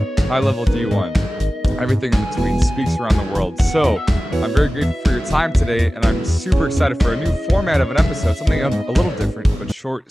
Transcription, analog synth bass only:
0.18 G#1
0.42 G#2
0.67 G#1
0.91 G#2
1.15 G#1
1.40 G#1
1.65 G#1
1.89 G#2
2.13 G#1
2.38 E1
2.86 E2
3.11 E1
3.35 E1
3.60 E1
3.84 E2
4.08 E1
4.33 E2
4.57 E1
4.81 E2
5.06 E1
5.30 E1
5.55 E1
5.79 E2
6.03 E1
6.28 E2
6.52 E1
6.77 E2
7.01 E1
7.25 E1
7.50 E1
7.74 E2
7.99 E1
8.23 E2
8.47 G#1
8.72 G#2
8.96 G#1
9.20 G#1
9.45 G#1

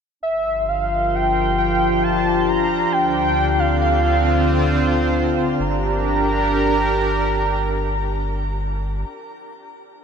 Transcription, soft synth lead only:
0.23 E5
0.69 F5
1.15 G5
1.58 G5
2.03 A5
2.48 A#5
2.92 G5
3.59 F5
3.82 F5
5.60 A#5

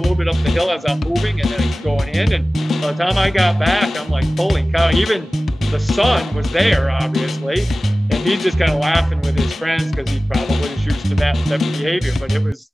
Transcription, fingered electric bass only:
0.04 D#2
0.32 D#2
0.87 D#3
1.15 G#1
1.58 D#2
1.85 G#1
2.13 G2
2.27 D#2
2.55 D#3
3.10 A#1
3.37 G#2
4.09 D#2
4.22 D#3
4.50 D#2
4.77 D#2
5.33 D#3
5.61 G#1
6.03 D#2
6.31 G#1
6.59 G2
6.72 D#2
7.00 D#3
7.55 A#1
7.83 G#2
8.53 D#2
8.67 D#3
8.95 D#2
9.23 D#2
9.78 D#3
10.06 G#1
10.49 D#2
10.76 G#1
11.04 G2
11.18 D#2
11.46 D#3
12.01 A#1
12.29 G#2

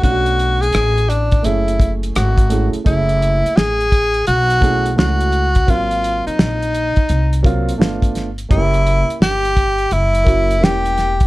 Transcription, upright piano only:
0.02 A3 C#4 D4 F4
0.11 F#4
1.43 A3 C#4 E4 G#4
2.49 A3 C#4 E4 G#4
2.84 A3 C#4 E4 G#4
4.61 A3 C#4 E4 G#4
4.96 A3 C#4 E4 F#4
5.67 F#3 A#3 C4 F4
7.43 F#3 A#3 C4 F4
7.78 A3 B3 D4 F4
8.49 A3 C#4 E4 G4
8.55 A#3
10.24 A#3 C#4 E4 F#4
10.59 A#3 C#4 E4 G4

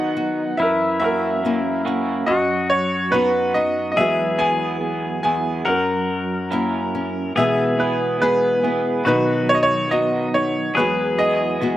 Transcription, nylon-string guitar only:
Already playing: D#3 D#4 F#4
0.17 F#4
0.59 F#2
1.45 A#3 C#4 E4
1.87 C#4
2.28 F#2
3.13 B3 D#4 F#4
3.55 D#4
3.98 E2 E3 G#3 B3 F#4
5.24 E2
5.66 F#2
6.52 A#3 C#4 E4
6.95 C#4
7.37 B2 E3 G#3 B3 G#4
8.22 G#3 B3 G#4
8.64 B3
9.06 B2 D#3 B3 D#4 F#4
9.91 B3 D#4 F#4
10.35 D#4
10.77 E2 E3 G#3 B3 F#4
11.61 G#3 B3 F#4

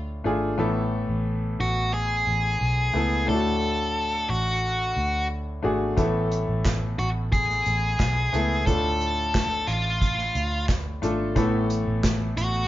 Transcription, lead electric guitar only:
1.60 F#4
1.94 G#4
3.29 A4
4.30 F#4
6.99 F#4
7.32 G#4
8.66 A4
9.67 F4
12.37 F#4

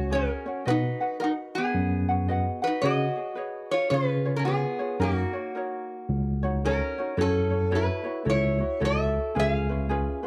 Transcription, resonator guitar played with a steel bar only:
Already playing: F#4
0.12 C#4 A#4
0.68 D#4 B4
1.20 D#4 A#4
1.55 B3 G#4
2.64 D#4 B4
2.82 F#4 D#5
3.71 F4 C#5
3.90 F4 C5
4.08 B4
4.36 C#4 A#4
4.45 B3 G#4
5.02 A#3 F#4
6.65 C#4 A#4
7.21 C#4 A4
7.75 E4 B4
8.30 E4 C#5
8.85 A4 E5
9.39 G#4 F5

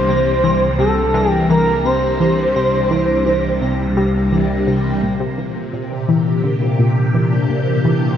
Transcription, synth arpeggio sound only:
0.08 C3
0.44 E3
0.79 C3
1.14 E3
1.50 E3
1.85 C3
2.20 E3
2.56 C3
2.91 E3
3.26 E3
3.62 C3
3.97 G3
4.32 E3
4.67 C3
5.03 A#2
5.38 E3
5.73 A#2
6.09 E3
6.44 D3
6.79 A#2
7.14 E3
7.50 A#2
7.85 E3

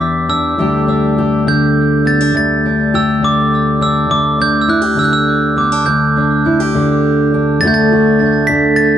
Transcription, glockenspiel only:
Already playing: D6
0.30 E6
1.48 G6
2.07 A6
2.37 A6
2.95 E6
3.24 D6
3.82 E6
4.11 D6
4.42 G6
4.62 E6
4.70 F#6
4.99 E6
5.04 F#6
5.13 E6
5.58 D6
5.86 G6
7.61 A6
7.68 G6
7.74 A6
8.47 B6
8.76 A6

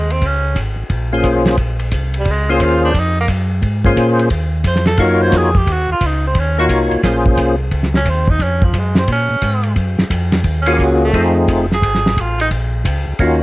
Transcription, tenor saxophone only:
Already playing: G#3
0.11 C4
0.26 C#4
2.19 G3
2.31 G#3
2.51 C4
2.64 F4
2.85 D4
2.99 D#4
3.21 A#3
4.68 C5
4.87 A4
5.03 A#4
5.22 C5
5.37 G#4
5.57 G4
5.72 F#4
5.92 F4
6.06 D#4
6.27 C4
6.39 C#4
6.59 F#4
7.96 C#4
8.09 C4
8.30 D#4
8.42 C#4
8.64 F3
8.78 G#3
8.98 C4
9.12 C#4
10.62 C#4
10.73 A#3
10.84 F#3
11.04 A3
11.74 G#4
12.21 F4
12.41 D#4

